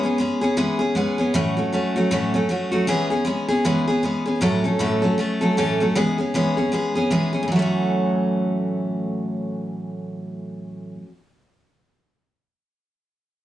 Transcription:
0.03 0.18 B3 medium
0.03 0.19 C#4 medium
0.03 0.19 G#4 medium
0.18 0.42 G#3 medium
0.18 0.42 B3 medium
0.18 0.41 C#4 medium
0.18 0.40 G#4 medium
0.41 0.56 B3 medium
0.41 0.57 C#4 medium
0.41 0.57 G#4 medium
0.57 0.80 E3 loud
0.57 0.80 G#3 medium
0.57 0.80 B3 medium
0.57 0.79 C#4 medium
0.57 0.78 G#4 medium
0.79 0.95 B3 medium
0.79 0.96 C#4 medium
0.79 0.95 G#4 medium
0.95 1.19 G#3 medium
0.95 1.19 B3 medium
0.95 1.18 C#4 medium
0.95 1.17 G#4 medium
1.18 1.34 B3 soft
1.18 1.34 C#4 medium
1.18 1.34 G#4 medium
1.34 1.57 A2 medium
1.34 1.57 E3 medium
1.34 1.58 F#3 medium
1.34 1.57 A3 medium
1.34 1.57 C#4 loud
1.34 1.56 F#4 loud
1.57 1.71 F#3 soft
1.57 1.72 A3 medium
1.57 1.73 C#4 medium
1.57 1.73 F#4 medium
1.72 1.96 F#3 medium
1.72 1.96 A3 medium
1.72 1.95 C#4 medium
1.72 1.95 F#4 medium
1.96 2.10 F#3 medium
1.96 2.11 A3 medium
1.96 2.11 C#4 medium
1.96 2.11 F#4 medium
2.11 2.34 A2 medium
2.11 2.34 E3 loud
2.11 2.34 F#3 loud
2.11 2.34 A3 loud
2.11 2.33 C#4 loud
2.11 2.33 F#4 medium
2.34 2.48 F#3 soft
2.34 2.49 A3 medium
2.34 2.50 C#4 medium
2.34 2.50 F#4 medium
2.49 2.72 F#3 medium
2.49 2.72 A3 medium
2.49 2.71 C#4 medium
2.49 2.70 F#4 medium
2.72 2.87 F#3 soft
2.72 2.88 A3 medium
2.72 2.87 C#4 medium
2.72 2.88 F#4 medium
2.87 3.11 E3 medium
2.87 3.11 G#3 medium
2.87 3.11 B3 loud
2.87 3.10 C#4 medium
2.87 3.09 G#4 loud
3.10 3.25 B3 soft
3.10 3.26 C#4 medium
3.10 3.26 G#4 medium
3.25 3.49 G#3 medium
3.25 3.49 B3 medium
3.25 3.49 C#4 medium
3.25 3.47 G#4 medium
3.48 3.64 B3 medium
3.48 3.65 C#4 medium
3.48 3.65 G#4 medium
3.65 3.88 E3 medium
3.65 3.88 G#3 medium
3.65 3.88 B3 medium
3.65 3.88 C#4 medium
3.65 3.86 G#4 loud
3.87 4.03 B3 medium
3.87 4.04 C#4 medium
3.87 4.03 G#4 medium
4.03 4.26 G#3 medium
4.03 4.27 B3 medium
4.03 4.26 C#4 medium
4.03 4.24 G#4 medium
4.26 4.42 B3 medium
4.26 4.41 C#4 soft
4.26 4.42 G#4 medium
4.41 4.64 A2 medium
4.41 4.65 E3 medium
4.41 4.65 F#3 loud
4.41 4.64 A3 medium
4.41 4.64 C#4 loud
4.41 4.63 A4 loud
4.64 4.79 F#3 soft
4.64 4.79 A3 soft
4.64 4.79 C#4 medium
4.64 4.80 A4 medium
4.79 5.03 A2 medium
4.79 5.03 E3 medium
4.79 5.03 F#3 medium
4.79 5.03 A3 loud
4.79 5.02 C#4 medium
4.79 5.01 A4 medium
5.02 5.17 F#3 medium
5.02 5.18 A3 medium
5.02 5.19 C#4 medium
5.02 5.18 A4 medium
5.18 5.41 F#3 medium
5.18 5.41 A3 medium
5.18 5.40 C#4 medium
5.18 5.40 A4 medium
5.41 5.57 F#3 medium
5.41 5.57 A3 medium
5.41 5.57 C#4 medium
5.41 5.57 A4 medium
5.57 5.80 A2 medium
5.57 5.80 E3 medium
5.57 5.81 F#3 medium
5.57 5.81 A3 medium
5.57 5.80 C#4 medium
5.57 5.79 A4 medium
5.80 5.96 F#3 medium
5.80 5.96 A3 medium
5.80 5.95 C#4 medium
5.80 5.96 A4 medium
5.95 6.18 E3 loud
5.95 6.19 G#3 loud
5.95 6.19 B3 loud
5.95 6.18 C#4 loud
5.95 6.17 G#4 loud
6.18 6.34 B3 soft
6.18 6.34 C#4 medium
6.18 6.34 G#4 medium
6.34 6.57 E3 medium
6.34 6.57 G#3 medium
6.34 6.57 B3 medium
6.34 6.57 C#4 loud
6.34 6.56 G#4 medium
6.57 6.72 B3 medium
6.57 6.72 C#4 medium
6.57 6.72 G#4 medium
6.72 6.95 G#3 medium
6.72 6.95 B3 medium
6.72 6.95 C#4 medium
6.72 6.94 G#4 medium
6.95 7.10 B3 soft
6.95 7.11 C#4 medium
6.95 7.11 G#4 medium
7.10 7.33 E3 medium
7.10 7.34 G#3 medium
7.10 7.34 B3 medium
7.10 7.33 C#4 medium
7.10 7.32 G#4 medium
7.33 7.50 B3 soft
7.33 7.49 C#4 medium
7.33 7.48 G#4 medium
7.43 10.93 A2 medium
7.48 10.98 E3 medium
7.48 11.02 F#3 medium
7.56 11.06 A3 medium
7.56 11.09 C#4 medium
7.62 11.12 F#4 loud

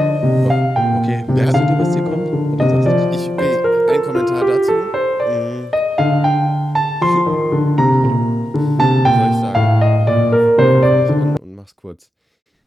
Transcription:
0.00 0.49 D#5 medium
0.23 0.61 C3 soft
0.50 0.76 F5 medium
0.76 1.14 A#2 soft
0.76 1.55 G5 medium
1.29 1.54 C3 soft
1.54 1.79 D3 soft
1.54 2.43 F5 medium
1.80 2.05 F3 soft
2.06 2.32 D#3 soft
2.33 2.58 D3 soft
2.60 2.85 C3 soft
2.60 2.86 D#5 medium
2.86 5.11 F3 soft
2.86 3.37 D5 medium
3.38 3.64 C5 medium
3.64 3.90 A#4 medium
3.88 4.15 A4 medium
4.15 4.42 F4 medium
4.41 4.68 G4 medium
4.68 4.94 A4 medium
4.94 5.20 C5 medium
5.20 5.64 D5 medium
5.73 5.99 D#5 medium
5.98 6.73 D3 medium
5.98 6.24 F5 medium
6.24 6.68 G5 medium
6.75 7.01 A5 medium
7.01 7.26 F3 soft
7.01 7.67 C6 medium
7.26 7.51 D#3 soft
7.52 7.77 D3 soft
7.78 8.03 C3 soft
7.78 8.65 A#5 medium
8.04 8.41 A#2 soft
8.54 8.79 D3 soft
8.79 9.04 C3 soft
8.79 9.06 A5 medium
9.05 9.43 A#2 soft
9.05 9.50 G5 medium
9.55 9.93 A2 soft
9.55 9.82 F5 medium
9.81 10.08 D#5 medium
10.07 10.45 A#2 medium
10.07 10.34 D5 medium
10.32 10.60 A#4 medium
10.58 10.96 C3 medium
10.58 10.85 C5 medium
10.83 11.10 D5 medium
11.09 11.35 D3 soft

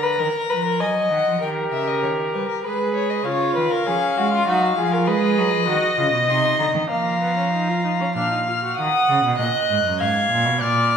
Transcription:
0.00 0.18 D3 medium
0.00 0.20 B4 medium
0.00 0.82 A#5 medium
0.19 0.27 D#3 medium
0.19 0.51 A#4 loud
0.50 0.82 F3 medium
0.50 0.65 B4 medium
0.65 0.82 A#4 medium
0.80 1.10 F#3 medium
0.80 1.41 D#5 medium
0.80 1.11 G#5 medium
1.11 1.17 D#3 medium
1.11 1.41 F#5 medium
1.27 1.41 F3 medium
1.42 1.70 D#3 medium
1.42 2.60 G4 medium
1.42 2.65 A#4 medium
1.42 1.50 G5 medium
1.72 2.04 C#3 medium
1.72 1.89 E5 medium
1.88 2.03 D#5 medium
2.03 2.33 D#3 medium
2.03 2.11 C#5 medium
2.34 2.42 G3 medium
2.34 2.48 B4 medium
2.49 2.63 A#4 medium
2.64 3.24 G#3 medium
2.64 3.27 G#4 medium
2.64 2.94 B4 medium
2.64 3.25 B4 medium
2.94 3.11 C#5 medium
3.10 3.26 D#5 medium
3.25 3.55 C#3 medium
3.25 3.86 F4 medium
3.25 3.55 C#5 medium
3.25 5.09 F5 medium
3.55 3.64 D#3 medium
3.55 3.72 B4 medium
3.71 3.88 A#4 medium
3.86 3.94 F3 medium
3.86 4.46 C#4 medium
3.86 4.19 G#4 medium
4.17 4.46 G#3 medium
4.17 4.32 F#4 medium
4.32 4.47 F4 medium
4.47 4.77 F#3 medium
4.47 4.77 D#4 medium
4.47 4.77 F#4 medium
4.77 5.09 F3 medium
4.77 5.09 F4 medium
4.77 4.94 G#4 medium
4.92 5.09 A#4 medium
5.07 5.39 G#3 loud
5.07 5.67 G#4 medium
5.07 5.67 B4 medium
5.07 6.31 D#5 medium
5.38 5.54 F#3 medium
5.52 5.67 F3 medium
5.67 5.75 D#3 medium
5.67 5.97 F#4 medium
5.67 6.88 D#5 loud
5.98 6.12 C#3 medium
5.98 6.06 F4 medium
6.13 6.29 B2 medium
6.28 6.58 C3 medium
6.28 6.92 D#4 medium
6.28 6.59 C6 medium
6.59 6.65 D3 medium
6.59 6.67 A#5 medium
6.74 6.81 D#3 medium
6.90 8.17 F3 medium
6.90 7.21 A#3 medium
6.90 8.14 F5 medium
6.90 8.13 A#5 medium
7.21 7.36 B3 medium
7.37 7.52 C#4 medium
7.53 7.70 D#4 medium
7.69 7.84 F4 medium
7.84 7.91 D#4 medium
8.00 8.07 C#4 medium
8.16 8.77 A#2 medium
8.16 8.31 D4 medium
8.16 8.77 F5 medium
8.16 8.76 F6 medium
8.31 8.38 D#4 medium
8.48 8.54 F4 medium
8.63 8.78 F#4 medium
8.77 8.86 D#3 loud
8.77 9.36 F#5 medium
8.77 9.35 D#6 medium
9.09 9.23 C#3 medium
9.24 9.39 B2 medium
9.38 9.47 A#2 medium
9.38 10.02 D#5 medium
9.38 9.99 F#6 medium
9.70 9.84 G#2 medium
9.85 10.02 F#2 medium
10.00 10.30 G#2 medium
10.00 10.60 F5 medium
10.00 10.63 G#6 medium
10.31 10.47 A#2 loud
10.45 10.62 B2 medium
10.61 10.96 A#2 loud
10.61 10.96 D5 medium
10.61 10.96 F6 medium

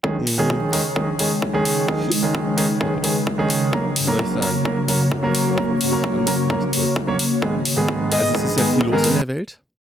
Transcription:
0.03 7.38 C#3 medium
0.03 0.14 D#3 medium
0.03 0.14 G#3 medium
0.03 3.69 G#3 medium
0.03 0.14 C#4 medium
0.03 3.69 D#4 medium
0.03 0.14 G#4 medium
0.03 1.87 C#5 medium
0.03 kick loud
0.27 open hi-hat medium
0.38 0.70 D#3 medium
0.38 0.70 G#3 medium
0.38 0.70 C#4 medium
0.38 0.71 G#4 medium
0.50 kick loud
0.72 0.79 D#3 medium
0.72 0.79 G#3 medium
0.72 0.79 C#4 medium
0.72 0.80 G#4 medium
0.72 open hi-hat medium
0.96 1.06 D#3 medium
0.96 1.06 G#3 medium
0.96 1.06 C#4 medium
0.96 1.07 G#4 medium
0.96 kick loud
1.19 1.29 D#3 medium
1.19 1.29 G#3 medium
1.19 1.29 C#4 medium
1.19 1.30 G#4 medium
1.19 open hi-hat medium
1.42 kick loud
1.53 1.85 D#3 medium
1.53 1.86 G#3 medium
1.53 1.86 C#4 medium
1.53 1.86 G#4 loud
1.65 open hi-hat medium
1.88 1.98 D#3 medium
1.88 1.98 G#3 medium
1.88 1.99 C#4 medium
1.88 1.99 G#4 medium
1.88 3.71 B4 medium
1.88 kick loud
2.12 open hi-hat medium
2.22 2.55 D#3 medium
2.22 2.55 G#3 medium
2.22 2.55 C#4 medium
2.22 2.55 G#4 medium
2.35 kick loud
2.57 2.64 D#3 medium
2.57 2.64 G#3 medium
2.57 2.64 C#4 medium
2.57 2.64 G#4 medium
2.57 open hi-hat medium
2.80 2.90 D#3 medium
2.80 2.91 G#3 medium
2.80 2.91 C#4 medium
2.80 2.91 G#4 medium
2.80 kick loud
3.03 3.14 D#3 medium
3.03 3.14 G#3 medium
3.03 3.14 C#4 medium
3.03 3.14 G#4 medium
3.03 open hi-hat loud
3.27 kick loud
3.38 3.70 D#3 medium
3.38 3.70 G#3 medium
3.38 3.70 C#4 medium
3.38 3.71 G#4 loud
3.50 open hi-hat medium
3.72 3.83 F#3 medium
3.72 3.83 A#3 medium
3.72 7.39 A#3 medium
3.72 3.83 C#4 medium
3.72 7.39 F#4 medium
3.72 3.83 A#4 medium
3.72 7.39 C#5 medium
3.72 kick loud
3.96 open hi-hat loud
4.07 4.39 F#3 medium
4.07 4.39 A#3 medium
4.07 4.40 C#4 medium
4.07 4.40 A#4 medium
4.19 kick loud
4.42 4.48 F#3 medium
4.42 4.48 A#3 medium
4.42 4.49 C#4 medium
4.42 4.49 A#4 medium
4.42 open hi-hat medium
4.65 4.75 F#3 medium
4.65 4.75 A#3 medium
4.65 4.76 C#4 medium
4.65 4.76 A#4 medium
4.65 kick loud
4.88 4.98 F#3 medium
4.88 4.98 A#3 medium
4.88 4.99 C#4 medium
4.88 4.99 A#4 medium
4.88 open hi-hat loud
5.12 kick loud
5.22 5.55 F#3 medium
5.22 5.55 A#3 medium
5.22 5.55 C#4 medium
5.22 5.55 A#4 medium
5.35 open hi-hat medium
5.57 5.67 F#3 medium
5.57 5.68 A#3 medium
5.57 5.68 C#4 medium
5.57 5.68 A#4 medium
5.57 kick loud
5.81 open hi-hat medium
5.92 6.24 F#3 medium
5.92 6.24 A#3 medium
5.92 6.24 C#4 medium
5.92 6.24 A#4 medium
6.04 kick loud
6.26 6.33 F#3 medium
6.26 6.33 A#3 medium
6.26 6.33 C#4 medium
6.26 6.34 A#4 medium
6.26 open hi-hat medium
6.49 6.60 F#3 medium
6.49 6.60 A#3 medium
6.49 6.60 C#4 medium
6.49 6.60 A#4 medium
6.49 kick loud
6.73 open hi-hat loud
6.96 kick loud
7.07 7.14 F#3 medium
7.07 7.14 A#3 medium
7.07 7.14 C#4 medium
7.07 7.14 C#5 loud
7.19 open hi-hat medium
7.42 7.52 G#2 medium
7.42 7.52 D#3 medium
7.42 9.22 D#3 medium
7.42 7.52 G#3 medium
7.42 9.22 B3 medium
7.42 7.53 B3 medium
7.42 9.22 G#4 medium
7.42 7.53 G#4 medium
7.42 9.22 B4 medium
7.42 kick loud
7.65 open hi-hat medium
7.76 8.08 G#2 medium
7.76 8.09 D#3 medium
7.76 8.09 G#3 medium
7.76 8.09 B3 medium
7.76 8.09 G#4 medium
7.88 kick loud
8.11 8.18 G#2 medium
8.11 8.18 D#3 medium
8.11 8.18 G#3 medium
8.11 8.18 B3 medium
8.11 8.18 G#4 medium
8.11 8.28 D#5 medium
8.11 open hi-hat medium
8.34 8.44 G#2 medium
8.34 8.45 D#3 medium
8.34 8.45 G#3 medium
8.34 8.45 B3 medium
8.34 8.45 G#4 medium
8.34 kick loud
8.57 8.67 G#2 medium
8.57 8.68 D#3 medium
8.57 8.68 G#3 medium
8.57 8.68 B3 medium
8.57 8.68 G#4 medium
8.57 open hi-hat medium
8.81 kick loud
8.92 9.22 G#2 medium
8.92 9.22 D#3 medium
8.92 9.22 G#3 medium
8.92 9.22 B3 medium
8.92 9.22 G#4 loud
8.92 9.09 A#4 medium
9.04 open hi-hat medium

